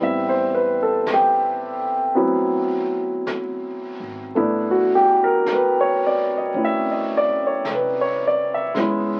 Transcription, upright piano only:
0.00 2.16 G3 soft
0.00 2.14 B3 soft
0.00 2.15 C4 soft
0.00 2.15 E4 medium
0.00 0.36 E5 medium
0.29 0.68 C5 medium
0.54 0.80 B4 medium
0.83 1.03 A4 medium
1.14 2.16 G4 medium
2.15 4.35 F#3 medium
2.15 4.35 B3 medium
2.15 4.36 C4 soft
2.15 4.35 E4 medium
4.35 8.74 A3 medium
4.35 8.75 B3 medium
4.35 8.75 D4 soft
4.35 6.56 E4 medium
4.71 5.08 F#4 medium
4.95 5.19 G4 medium
5.24 5.43 A#4 medium
5.54 5.86 B4 medium
5.81 6.17 C#5 medium
6.07 6.30 D5 medium
6.37 6.54 D#5 medium
6.55 8.74 C#4 soft
6.55 8.76 E4 soft
6.65 6.96 E5 medium
6.92 7.28 D#5 medium
7.17 7.40 D5 medium
7.47 7.64 C#5 medium
7.74 8.06 B4 medium
8.01 8.38 C#5 medium
8.27 8.50 D5 medium
8.54 9.20 E5 medium
8.74 9.20 G#3 medium
8.74 9.20 B3 soft
8.74 9.20 C#4 soft
8.79 9.20 E4 medium

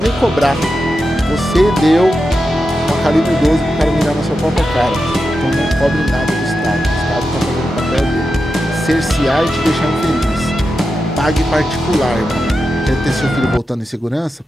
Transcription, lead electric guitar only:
0.64 1.00 B5 loud
1.02 1.20 G5 medium
1.22 1.38 E5 medium
1.38 1.58 D5 medium
1.58 1.76 B4 medium
1.79 1.96 G4 medium
1.98 2.18 E4 medium
2.18 2.33 D4 medium
2.34 3.99 E4 medium
4.57 4.94 B4 medium
4.96 5.15 D5 medium
5.15 5.33 E5 medium
5.33 5.52 G5 medium
5.53 7.19 G#5 loud
7.79 7.97 E5 medium
7.95 9.06 G5 loud
9.10 9.30 E5 medium
9.30 9.48 D5 medium
9.49 10.59 E5 loud
12.31 12.49 E5 loud
12.51 13.27 G5 loud
13.27 13.57 F5 loud

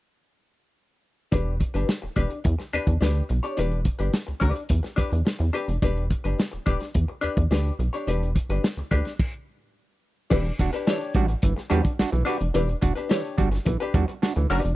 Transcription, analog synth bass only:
1.32 1.63 E1 loud
1.75 1.85 G1 medium
2.03 2.09 E1 soft
2.17 2.27 E1 medium
2.45 2.55 E2 loud
2.74 2.79 E2 soft
2.87 2.97 E2 medium
3.02 3.22 D2 medium
3.30 3.40 B1 medium
3.59 3.89 E1 loud
4.00 4.10 G1 medium
4.28 4.34 D2 medium
4.42 4.52 D2 medium
4.70 4.80 E2 loud
4.98 5.04 E2 soft
5.12 5.23 E2 loud
5.40 5.50 E2 loud
5.68 5.79 F1 medium
5.83 6.13 E1 loud
6.25 6.35 G1 medium
6.53 6.59 E1 soft
6.67 6.77 E1 medium
6.95 7.05 E2 medium
7.24 7.29 E2 soft
7.37 7.47 E2 loud
7.51 7.71 D2 medium
7.79 7.89 B1 medium
8.08 8.38 E1 loud
8.50 8.60 G1 medium
8.77 8.83 D2 soft
8.92 9.02 D2 medium
10.31 10.51 E1 loud
10.60 10.70 E1 medium
11.15 11.35 A1 medium
11.43 11.53 G1 loud
11.71 11.81 E2 loud
12.00 12.05 B1 soft
12.13 12.23 B1 medium
12.41 12.51 F1 medium
12.55 12.75 E1 loud
12.83 12.93 E1 loud
13.38 13.59 G1 medium
13.67 13.77 B1 medium
13.94 14.04 E2 loud
14.37 14.47 D2 loud
14.50 14.60 F#1 loud
14.65 14.75 F1 medium

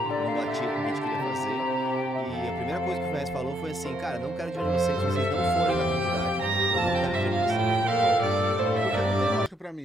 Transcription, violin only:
0.00 2.29 G4 medium
2.32 3.37 A4 medium
3.45 3.86 A4 medium
3.85 4.24 A#4 medium
4.22 4.60 C5 medium
4.60 5.17 C5 medium
5.16 5.32 E5 medium
5.33 5.71 F5 medium
5.70 6.42 G5 loud
6.42 6.80 A#5 loud
6.78 6.95 A5 loud
6.95 7.03 G5 medium
7.14 7.21 E5 loud
7.32 7.52 F5 medium
7.50 7.88 G5 loud
7.87 8.21 F5 loud
8.22 8.61 D5 medium
8.59 8.78 C5 medium
8.76 8.96 E5 medium
8.94 9.46 D5 loud

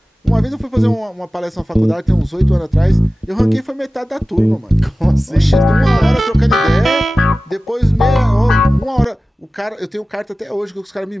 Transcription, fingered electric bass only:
0.27 0.41 A1 medium
0.60 muted fingered electric bass stroke soft
0.77 0.91 A2 medium
1.59 muted fingered electric bass stroke soft
1.75 1.89 A2 medium
2.08 2.22 A1 medium
2.24 muted fingered electric bass stroke soft
2.41 2.55 C#2 medium
2.73 2.87 G1 medium
2.90 3.04 A1 loud
3.23 muted fingered electric bass stroke soft
3.39 3.54 A2 medium
4.21 muted fingered electric bass stroke soft
4.38 4.52 A2 medium
4.71 4.85 A1 medium
4.87 muted fingered electric bass stroke soft
5.04 5.18 C#2 medium
5.36 5.50 G1 medium
5.53 5.95 A1 medium
6.02 6.16 C#2 medium
6.34 6.49 C#2 loud
6.68 6.82 A1 medium
7.01 muted fingered electric bass stroke soft
7.17 7.31 A1 medium
7.83 7.97 G1 medium
7.99 8.15 G1 medium
8.15 8.58 A1 loud
8.65 8.79 C#2 medium
8.81 muted fingered electric bass stroke soft
8.98 9.04 C#2 medium

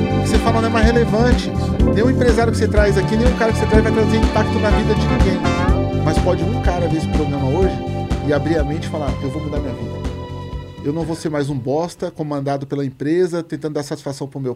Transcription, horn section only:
4.71 4.79 C4 medium
4.71 4.79 F#4 medium
4.71 4.79 A4 medium
4.71 4.79 C5 medium
5.08 5.16 C4 medium
5.08 5.16 F#4 medium
5.08 5.16 A4 medium
5.08 5.16 C5 medium
5.44 5.76 C4 loud
5.44 5.76 F4 loud
5.44 5.75 G4 loud
5.44 5.76 C5 loud
12.23 12.31 C4 medium
12.23 12.31 F#4 medium
12.23 12.31 A4 medium
12.23 12.31 C5 loud
13.19 13.34 C4 medium
13.19 13.35 F#4 medium
13.19 13.35 A4 loud
13.19 13.34 C5 loud

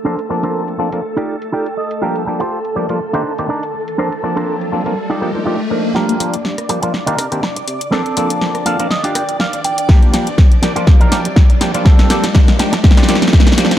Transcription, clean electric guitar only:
0.05 0.18 D4 loud
0.05 0.19 A4 loud
0.05 0.19 A#4 loud
0.05 0.19 C5 loud
0.29 muted clean electric guitar stroke medium
0.43 0.61 D4 medium
0.43 0.61 A4 medium
0.43 0.61 A#4 medium
0.43 0.61 C5 medium
0.79 muted clean electric guitar stroke soft
1.17 1.35 D#4 loud
1.17 1.35 F4 medium
1.17 1.35 G4 loud
1.17 1.35 D5 loud
1.52 1.66 D#4 medium
1.52 1.66 F4 medium
1.52 1.66 G4 medium
1.52 1.67 D5 medium
1.52 1.76 G5 medium
1.77 2.00 D#5 medium
1.77 muted clean electric guitar stroke soft
2.02 2.15 F4 loud
2.02 2.16 G4 loud
2.02 2.16 A#4 loud
2.26 muted clean electric guitar stroke medium
2.40 2.58 F4 medium
2.40 2.58 G4 medium
2.40 2.58 C5 medium
2.76 muted clean electric guitar stroke soft
3.13 3.32 D4 loud
3.13 3.32 D#4 loud
3.13 3.32 A#4 medium
3.13 3.32 C5 loud
3.49 3.63 D4 medium
3.49 3.63 D#4 medium
3.49 3.63 A#4 medium
3.49 3.63 D5 medium
3.74 muted clean electric guitar stroke soft
3.98 4.12 D4 loud
3.98 4.12 A4 loud
3.98 4.12 A#4 loud
3.98 4.12 C5 loud
4.23 muted clean electric guitar stroke medium
4.36 4.54 D4 medium
4.36 4.54 A4 medium
4.36 4.55 A#4 medium
4.36 4.55 C5 medium
4.72 muted clean electric guitar stroke soft
5.10 5.28 D#4 loud
5.10 5.28 F4 medium
5.10 5.28 G4 medium
5.10 5.29 D5 loud
5.45 5.59 D#4 medium
5.45 5.60 F4 medium
5.45 5.60 G4 medium
5.45 5.60 D5 medium
5.70 muted clean electric guitar stroke soft
5.95 6.33 F4 loud
5.95 6.33 G4 loud
5.95 6.34 A#4 loud
6.69 muted clean electric guitar stroke medium
6.82 muted clean electric guitar stroke medium
6.93 muted clean electric guitar stroke soft
7.06 7.25 D4 loud
7.06 7.25 D#4 loud
7.06 7.25 A#4 loud
7.42 muted clean electric guitar stroke medium
7.56 muted clean electric guitar stroke soft
7.92 8.30 C4 loud
7.92 8.30 D4 loud
7.92 8.30 A4 loud
8.66 8.89 F5 medium
8.66 muted clean electric guitar stroke medium
8.79 muted clean electric guitar stroke medium
8.90 9.14 D#5 medium
8.90 muted clean electric guitar stroke soft
9.04 9.22 D4 loud
9.04 9.22 F4 loud
9.04 9.22 G4 loud
9.16 9.38 G5 medium
9.39 9.63 F5 medium
9.39 muted clean electric guitar stroke medium
9.53 muted clean electric guitar stroke soft
9.65 9.87 G5 medium
9.89 10.27 A#3 loud
9.89 10.27 F4 loud
9.89 10.27 G4 loud
10.62 muted clean electric guitar stroke medium
10.76 muted clean electric guitar stroke medium
10.87 muted clean electric guitar stroke soft
11.00 11.18 D4 loud
11.00 11.19 D#4 loud
11.00 11.19 A#4 loud
11.36 muted clean electric guitar stroke medium
11.49 muted clean electric guitar stroke soft
11.85 12.23 C4 loud
11.85 12.23 D4 loud
11.85 12.24 A4 loud
12.59 muted clean electric guitar stroke medium
12.72 muted clean electric guitar stroke medium
12.84 muted clean electric guitar stroke soft
12.97 13.15 D4 loud
12.97 13.15 F4 loud
12.97 13.16 G4 loud
13.33 muted clean electric guitar stroke medium
13.46 muted clean electric guitar stroke soft

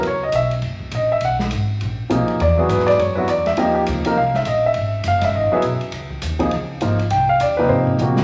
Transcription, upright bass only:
0.04 0.32 C#2 medium
0.32 0.62 B1 medium
0.62 0.91 F#1 medium
0.92 1.21 A#1 medium
1.21 1.50 B1 medium
1.52 1.80 G#1 medium
1.82 2.10 A#1 medium
2.11 2.21 B1 medium
2.21 2.30 A#1 medium
2.30 2.39 F#1 medium
2.40 2.69 E2 medium
2.69 2.98 G#2 medium
2.98 3.27 F#2 medium
3.28 3.57 E2 medium
3.57 3.86 D#2 medium
3.87 4.04 C#2 loud
4.05 muted upright bass stroke soft
4.16 4.45 C2 medium
4.46 4.74 A#1 medium
4.76 5.04 G#1 medium
5.04 5.33 F#1 medium
5.34 5.51 G#1 medium
5.52 muted upright bass stroke soft
5.63 5.80 B1 medium
5.81 muted upright bass stroke soft
5.93 6.21 C#2 medium
6.23 6.51 D#2 medium
6.52 6.80 C#2 medium
6.82 7.10 G#1 medium
7.11 7.39 C2 medium
7.41 7.68 D#2 medium
7.69 7.97 G#2 medium
7.99 8.23 A#2 medium

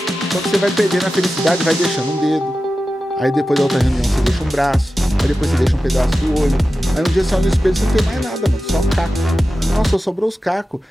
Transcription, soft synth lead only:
0.45 0.51 G4 medium
0.92 0.98 G4 medium
1.38 1.45 G4 medium
1.85 1.91 G4 loud
1.95 2.03 G4 medium
2.08 2.14 G4 medium
2.18 2.27 G4 medium
2.31 2.38 G4 medium
2.41 2.50 G4 medium
2.55 2.61 G4 medium
2.64 2.73 G4 medium
2.78 2.84 G4 medium
2.87 2.96 G4 medium
3.01 3.07 G4 medium
3.10 3.19 G4 medium
3.24 3.30 G4 medium
3.34 3.43 G4 medium
3.47 3.54 G4 medium
3.57 3.66 G4 medium
3.71 3.77 G4 medium

